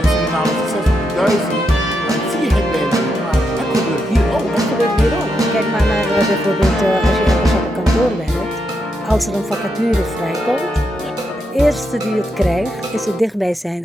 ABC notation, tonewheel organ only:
X:1
M:4/4
L:1/8
Q:"Swing" 1/4=146
K:Bb
V:1 name="Tonewheel organ"
[F,A,CE_A=A]8 | [F,G,B,DG]8 | [E,G,B,CG]4 [F,_A,B,_D=D_A]4 | [E,G,B,DFG]8 |
[E,F,A,CF]8 | [D,F,B,F]4 [D,_A,B,F]4 | [E,_G,B,F_G]8 | [D,=E,B,CG]8 |]